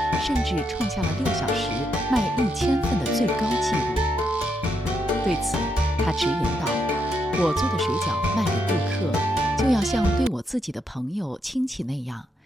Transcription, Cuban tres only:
0, 0, Header, 1, 2, 480
1, 0, Start_track
1, 0, Key_signature, -2, "minor"
1, 0, Tempo, 450789
1, 1574, Time_signature, 4, 2, 24, 8
1, 10937, End_track
2, 0, Start_track
2, 0, Title_t, "Cuban tres"
2, 0, Program_c, 0, 25
2, 0, Note_on_c, 0, 66, 72
2, 361, Note_off_c, 0, 66, 0
2, 379, Note_on_c, 0, 69, 73
2, 842, Note_off_c, 0, 69, 0
2, 861, Note_on_c, 0, 74, 83
2, 1323, Note_off_c, 0, 74, 0
2, 1337, Note_on_c, 0, 67, 79
2, 1568, Note_off_c, 0, 67, 0
2, 1579, Note_on_c, 0, 62, 82
2, 2042, Note_off_c, 0, 62, 0
2, 2061, Note_on_c, 0, 67, 70
2, 2290, Note_off_c, 0, 67, 0
2, 2300, Note_on_c, 0, 62, 82
2, 2763, Note_off_c, 0, 62, 0
2, 2781, Note_on_c, 0, 65, 82
2, 3244, Note_off_c, 0, 65, 0
2, 3257, Note_on_c, 0, 62, 89
2, 3722, Note_off_c, 0, 62, 0
2, 3738, Note_on_c, 0, 66, 74
2, 4203, Note_off_c, 0, 66, 0
2, 4220, Note_on_c, 0, 69, 72
2, 4684, Note_off_c, 0, 69, 0
2, 4700, Note_on_c, 0, 74, 77
2, 5164, Note_off_c, 0, 74, 0
2, 5181, Note_on_c, 0, 67, 78
2, 5412, Note_off_c, 0, 67, 0
2, 5416, Note_on_c, 0, 62, 72
2, 5882, Note_off_c, 0, 62, 0
2, 5896, Note_on_c, 0, 67, 70
2, 6129, Note_off_c, 0, 67, 0
2, 6139, Note_on_c, 0, 62, 79
2, 6603, Note_off_c, 0, 62, 0
2, 6615, Note_on_c, 0, 65, 81
2, 7081, Note_off_c, 0, 65, 0
2, 7099, Note_on_c, 0, 62, 90
2, 7563, Note_off_c, 0, 62, 0
2, 7576, Note_on_c, 0, 66, 73
2, 8042, Note_off_c, 0, 66, 0
2, 8057, Note_on_c, 0, 69, 73
2, 8522, Note_off_c, 0, 69, 0
2, 8534, Note_on_c, 0, 74, 81
2, 9000, Note_off_c, 0, 74, 0
2, 9016, Note_on_c, 0, 67, 86
2, 9248, Note_off_c, 0, 67, 0
2, 9249, Note_on_c, 0, 62, 86
2, 9717, Note_off_c, 0, 62, 0
2, 9736, Note_on_c, 0, 67, 69
2, 9968, Note_off_c, 0, 67, 0
2, 9974, Note_on_c, 0, 62, 88
2, 10440, Note_off_c, 0, 62, 0
2, 10454, Note_on_c, 0, 65, 78
2, 10919, Note_off_c, 0, 65, 0
2, 10937, End_track
0, 0, End_of_file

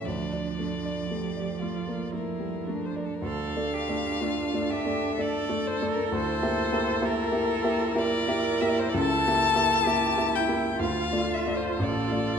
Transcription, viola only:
0, 0, Header, 1, 2, 480
1, 0, Start_track
1, 0, Key_signature, -1, "minor"
1, 0, Tempo, 1039861
1, 30, Time_signature, 3, 2, 24, 8
1, 991, Tempo, 1092896
1, 1471, Tempo, 986842
1, 1951, Tempo, 961538
1, 2431, Tempo, 923077
1, 3871, Tempo, 991736
1, 4351, Tempo, 931677
1, 5311, Tempo, 993377
1, 6072, End_track
2, 0, Start_track
2, 0, Title_t, "Viola"
2, 0, Program_c, 0, 41
2, 27, Note_on_c, 0, 62, 38
2, 462, Note_off_c, 0, 62, 0
2, 506, Note_on_c, 0, 67, 43
2, 742, Note_on_c, 0, 65, 38
2, 749, Note_off_c, 0, 67, 0
2, 981, Note_on_c, 0, 64, 37
2, 988, Note_off_c, 0, 65, 0
2, 1218, Note_on_c, 0, 62, 36
2, 1224, Note_off_c, 0, 64, 0
2, 1461, Note_off_c, 0, 62, 0
2, 1463, Note_on_c, 0, 62, 50
2, 2890, Note_off_c, 0, 62, 0
2, 2903, Note_on_c, 0, 64, 64
2, 5284, Note_off_c, 0, 64, 0
2, 5308, Note_on_c, 0, 65, 60
2, 6072, Note_off_c, 0, 65, 0
2, 6072, End_track
0, 0, End_of_file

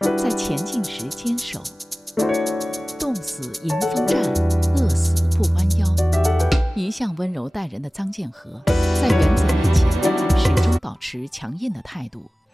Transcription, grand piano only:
0, 0, Header, 1, 2, 480
1, 0, Start_track
1, 0, Tempo, 540541
1, 28, Time_signature, 4, 2, 24, 8
1, 9582, End_track
2, 0, Start_track
2, 0, Title_t, "Grand piano"
2, 0, Program_c, 0, 0
2, 9, Note_on_c, 0, 55, 70
2, 21, Note_on_c, 0, 62, 65
2, 32, Note_on_c, 0, 64, 66
2, 44, Note_on_c, 0, 66, 64
2, 55, Note_on_c, 0, 71, 79
2, 201, Control_c, 0, 64, 127
2, 1902, Note_off_c, 0, 55, 0
2, 1908, Note_off_c, 0, 62, 0
2, 1914, Note_off_c, 0, 64, 0
2, 1920, Note_off_c, 0, 66, 0
2, 1926, Note_off_c, 0, 71, 0
2, 1928, Note_on_c, 0, 57, 69
2, 1940, Note_on_c, 0, 62, 66
2, 1952, Note_on_c, 0, 64, 65
2, 1960, Control_c, 0, 64, 0
2, 1964, Note_on_c, 0, 66, 66
2, 1976, Note_on_c, 0, 72, 63
2, 2025, Note_off_c, 0, 72, 0
2, 2033, Note_on_c, 0, 73, 79
2, 2089, Control_c, 0, 64, 127
2, 2897, Note_off_c, 0, 66, 0
2, 2932, Note_off_c, 0, 73, 0
2, 3284, Note_on_c, 0, 81, 63
2, 3289, Note_on_c, 0, 73, 53
2, 3384, Note_off_c, 0, 81, 0
2, 3387, Note_off_c, 0, 73, 0
2, 3391, Note_on_c, 0, 78, 66
2, 3397, Note_on_c, 0, 69, 57
2, 3515, Note_off_c, 0, 78, 0
2, 3518, Note_off_c, 0, 69, 0
2, 3523, Note_on_c, 0, 74, 63
2, 3529, Note_on_c, 0, 66, 53
2, 3584, Note_off_c, 0, 57, 0
2, 3590, Note_off_c, 0, 62, 0
2, 3596, Note_off_c, 0, 64, 0
2, 3609, Note_on_c, 0, 55, 71
2, 3620, Note_on_c, 0, 62, 65
2, 3630, Note_off_c, 0, 66, 0
2, 3632, Note_on_c, 0, 64, 67
2, 3640, Control_c, 0, 64, 0
2, 3643, Note_on_c, 0, 66, 66
2, 3656, Note_on_c, 0, 71, 77
2, 3749, Note_off_c, 0, 74, 0
2, 3807, Control_c, 0, 64, 127
2, 5282, Note_off_c, 0, 66, 0
2, 5288, Note_off_c, 0, 71, 0
2, 5312, Note_on_c, 0, 74, 61
2, 5317, Note_on_c, 0, 66, 51
2, 5435, Note_off_c, 0, 74, 0
2, 5438, Note_off_c, 0, 66, 0
2, 5443, Note_on_c, 0, 76, 67
2, 5449, Note_on_c, 0, 67, 59
2, 5502, Note_off_c, 0, 55, 0
2, 5508, Note_off_c, 0, 62, 0
2, 5514, Note_off_c, 0, 64, 0
2, 5544, Note_off_c, 0, 76, 0
2, 5547, Note_off_c, 0, 67, 0
2, 5552, Note_on_c, 0, 78, 71
2, 5557, Note_on_c, 0, 69, 57
2, 5675, Note_off_c, 0, 78, 0
2, 5678, Note_off_c, 0, 69, 0
2, 5684, Note_on_c, 0, 79, 60
2, 5689, Note_on_c, 0, 71, 53
2, 5797, Control_c, 0, 64, 0
2, 5910, Note_off_c, 0, 79, 0
2, 5913, Note_off_c, 0, 71, 0
2, 7699, Note_on_c, 0, 55, 110
2, 7706, Note_on_c, 0, 62, 101
2, 7711, Note_on_c, 0, 64, 97
2, 7718, Note_on_c, 0, 66, 101
2, 7723, Note_on_c, 0, 71, 126
2, 7895, Control_c, 0, 64, 127
2, 7996, Note_off_c, 0, 55, 0
2, 7999, Note_off_c, 0, 62, 0
2, 8002, Note_off_c, 0, 64, 0
2, 8005, Note_off_c, 0, 66, 0
2, 8008, Note_off_c, 0, 71, 0
2, 8072, Note_on_c, 0, 54, 72
2, 8078, Note_on_c, 0, 62, 83
2, 8084, Note_on_c, 0, 64, 80
2, 8090, Note_on_c, 0, 66, 84
2, 8096, Note_on_c, 0, 73, 101
2, 8128, Note_off_c, 0, 54, 0
2, 8130, Note_on_c, 0, 55, 86
2, 8746, Note_off_c, 0, 62, 0
2, 8749, Note_off_c, 0, 64, 0
2, 8752, Note_off_c, 0, 66, 0
2, 8755, Note_off_c, 0, 73, 0
2, 8772, Note_off_c, 0, 55, 0
2, 8901, Note_on_c, 0, 54, 73
2, 8907, Note_on_c, 0, 62, 81
2, 8913, Note_on_c, 0, 64, 82
2, 8919, Note_on_c, 0, 66, 82
2, 8925, Note_on_c, 0, 74, 104
2, 8958, Note_on_c, 0, 55, 89
2, 8967, Note_off_c, 0, 54, 0
2, 9493, Note_off_c, 0, 62, 0
2, 9496, Note_off_c, 0, 64, 0
2, 9499, Note_off_c, 0, 66, 0
2, 9502, Note_off_c, 0, 74, 0
2, 9518, Note_off_c, 0, 55, 0
2, 9582, End_track
0, 0, End_of_file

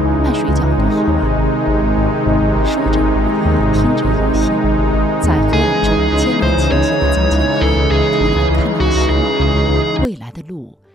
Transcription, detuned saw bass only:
0, 0, Header, 1, 2, 480
1, 0, Start_track
1, 0, Key_signature, 4, "minor"
1, 0, Tempo, 594059
1, 631, Time_signature, 4, 2, 24, 8
1, 8121, End_track
2, 0, Start_track
2, 0, Title_t, "Detuned saw bass"
2, 0, Program_c, 0, 39
2, 30, Note_on_c, 0, 37, 82
2, 116, Note_off_c, 0, 37, 0
2, 151, Note_on_c, 0, 37, 98
2, 236, Note_off_c, 0, 37, 0
2, 391, Note_on_c, 0, 37, 97
2, 476, Note_off_c, 0, 37, 0
2, 512, Note_on_c, 0, 37, 74
2, 597, Note_off_c, 0, 37, 0
2, 630, Note_on_c, 0, 32, 100
2, 716, Note_off_c, 0, 32, 0
2, 870, Note_on_c, 0, 39, 90
2, 956, Note_off_c, 0, 39, 0
2, 991, Note_on_c, 0, 32, 86
2, 1076, Note_off_c, 0, 32, 0
2, 1110, Note_on_c, 0, 32, 97
2, 1196, Note_off_c, 0, 32, 0
2, 1350, Note_on_c, 0, 32, 100
2, 1436, Note_off_c, 0, 32, 0
2, 1471, Note_on_c, 0, 32, 77
2, 1556, Note_off_c, 0, 32, 0
2, 1590, Note_on_c, 0, 32, 99
2, 1676, Note_off_c, 0, 32, 0
2, 1829, Note_on_c, 0, 32, 97
2, 1915, Note_off_c, 0, 32, 0
2, 1950, Note_on_c, 0, 32, 80
2, 2036, Note_off_c, 0, 32, 0
2, 2070, Note_on_c, 0, 32, 101
2, 2156, Note_off_c, 0, 32, 0
2, 2311, Note_on_c, 0, 32, 96
2, 2396, Note_off_c, 0, 32, 0
2, 2431, Note_on_c, 0, 32, 78
2, 2516, Note_off_c, 0, 32, 0
2, 2551, Note_on_c, 0, 32, 103
2, 2636, Note_off_c, 0, 32, 0
2, 2790, Note_on_c, 0, 39, 95
2, 2876, Note_off_c, 0, 39, 0
2, 2910, Note_on_c, 0, 32, 83
2, 2996, Note_off_c, 0, 32, 0
2, 3029, Note_on_c, 0, 32, 99
2, 3115, Note_off_c, 0, 32, 0
2, 3269, Note_on_c, 0, 32, 96
2, 3355, Note_off_c, 0, 32, 0
2, 3389, Note_on_c, 0, 32, 76
2, 3475, Note_off_c, 0, 32, 0
2, 3510, Note_on_c, 0, 32, 96
2, 3596, Note_off_c, 0, 32, 0
2, 3751, Note_on_c, 0, 32, 91
2, 3836, Note_off_c, 0, 32, 0
2, 3870, Note_on_c, 0, 32, 83
2, 3956, Note_off_c, 0, 32, 0
2, 3991, Note_on_c, 0, 32, 97
2, 4076, Note_off_c, 0, 32, 0
2, 4230, Note_on_c, 0, 39, 98
2, 4315, Note_off_c, 0, 39, 0
2, 4350, Note_on_c, 0, 32, 80
2, 4436, Note_off_c, 0, 32, 0
2, 4467, Note_on_c, 0, 37, 104
2, 4554, Note_off_c, 0, 37, 0
2, 4707, Note_on_c, 0, 32, 87
2, 4794, Note_off_c, 0, 32, 0
2, 4831, Note_on_c, 0, 37, 86
2, 4916, Note_off_c, 0, 37, 0
2, 4948, Note_on_c, 0, 37, 102
2, 5035, Note_off_c, 0, 37, 0
2, 5189, Note_on_c, 0, 37, 94
2, 5275, Note_off_c, 0, 37, 0
2, 5311, Note_on_c, 0, 37, 78
2, 5396, Note_off_c, 0, 37, 0
2, 5431, Note_on_c, 0, 37, 95
2, 5516, Note_off_c, 0, 37, 0
2, 5672, Note_on_c, 0, 37, 90
2, 5756, Note_off_c, 0, 37, 0
2, 5792, Note_on_c, 0, 37, 77
2, 5876, Note_off_c, 0, 37, 0
2, 5911, Note_on_c, 0, 37, 98
2, 5996, Note_off_c, 0, 37, 0
2, 6153, Note_on_c, 0, 37, 102
2, 6237, Note_off_c, 0, 37, 0
2, 6272, Note_on_c, 0, 37, 79
2, 6356, Note_off_c, 0, 37, 0
2, 6390, Note_on_c, 0, 37, 103
2, 6475, Note_off_c, 0, 37, 0
2, 6631, Note_on_c, 0, 32, 91
2, 6716, Note_off_c, 0, 32, 0
2, 6752, Note_on_c, 0, 37, 82
2, 6837, Note_off_c, 0, 37, 0
2, 6871, Note_on_c, 0, 37, 101
2, 6956, Note_off_c, 0, 37, 0
2, 7111, Note_on_c, 0, 37, 96
2, 7196, Note_off_c, 0, 37, 0
2, 7233, Note_on_c, 0, 37, 79
2, 7317, Note_off_c, 0, 37, 0
2, 7351, Note_on_c, 0, 37, 96
2, 7436, Note_off_c, 0, 37, 0
2, 7593, Note_on_c, 0, 37, 94
2, 7677, Note_off_c, 0, 37, 0
2, 7712, Note_on_c, 0, 37, 80
2, 7797, Note_off_c, 0, 37, 0
2, 7831, Note_on_c, 0, 37, 99
2, 7916, Note_off_c, 0, 37, 0
2, 8070, Note_on_c, 0, 37, 100
2, 8121, Note_off_c, 0, 37, 0
2, 8121, End_track
0, 0, End_of_file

